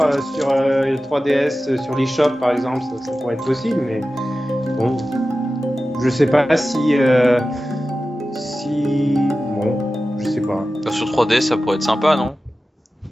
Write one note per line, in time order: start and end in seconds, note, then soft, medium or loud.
0.00 0.34 C4 medium
0.00 0.19 D#5 medium
0.18 0.65 C6 medium
0.34 0.84 C5 soft
0.50 0.83 G#5 medium
0.83 0.96 D#5 soft
0.97 1.30 D#5 medium
1.30 1.62 C4 medium
1.30 1.80 C5 medium
1.47 1.94 D5 medium
1.78 2.11 G#5 medium
1.93 2.43 C6 medium
2.25 2.56 C4 medium
2.43 2.76 G5 soft
2.57 5.11 C3 medium
2.57 5.11 G3 medium
2.57 2.90 C4 medium
2.57 5.12 D#4 medium
2.76 3.22 G#5 medium
3.07 3.54 C5 medium
3.21 3.54 D#5 medium
3.39 3.86 C6 soft
3.71 4.04 C4 medium
3.71 4.18 C5 medium
4.02 4.50 G#5 medium
4.17 4.50 D#5 medium
4.17 4.67 C6 medium
4.49 4.99 C5 medium
4.66 4.99 C4 medium
4.80 5.31 G5 medium
5.12 7.68 D3 medium
5.12 7.68 A#3 medium
5.12 7.67 A#3 medium
5.12 5.45 C4 medium
5.12 7.68 F4 medium
5.31 5.78 G#5 medium
5.63 6.10 C5 medium
5.78 6.10 D#5 medium
5.95 6.42 C6 soft
6.28 6.60 C4 medium
6.28 6.74 C5 medium
6.59 7.06 G#5 medium
6.75 7.06 D#5 medium
6.75 7.24 C6 medium
7.06 7.56 D5 medium
7.25 7.56 C4 medium
7.39 7.88 G5 medium
7.70 10.23 C3 medium
7.70 10.24 G#3 medium
7.70 8.84 G#3 medium
7.70 10.23 D#4 medium
7.89 8.35 G5 medium
8.20 8.66 G#4 medium
8.36 8.67 D5 medium
8.53 8.99 G#5 soft
8.85 9.16 G#3 medium
8.85 9.31 G#4 medium
9.16 9.62 G5 medium
9.30 9.62 D5 medium
9.30 9.80 G#5 medium
9.62 10.12 C5 medium
9.80 10.12 G#3 medium
9.94 10.44 D#5 medium
10.25 12.28 D#3 medium
10.25 12.28 G3 medium
10.25 12.28 A#3 medium
10.25 10.58 D#4 medium
10.44 10.90 D6 soft
10.75 11.22 D#5 medium
10.90 11.22 G#5 medium
11.08 11.54 D#6 soft
11.39 11.71 D#4 medium
11.39 11.86 D#5 medium
11.71 12.18 D6 medium
11.85 12.17 G#5 medium
11.85 12.28 D#6 medium
12.17 12.28 G5 medium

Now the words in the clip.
Euh, sur 3DS, sur l'eShop, par exemple, ça, ça, pourrait être possible, mais bon, je sais pas si. si. Bon, je sais pas. Sur 3D, ça pourrait être sympa, non?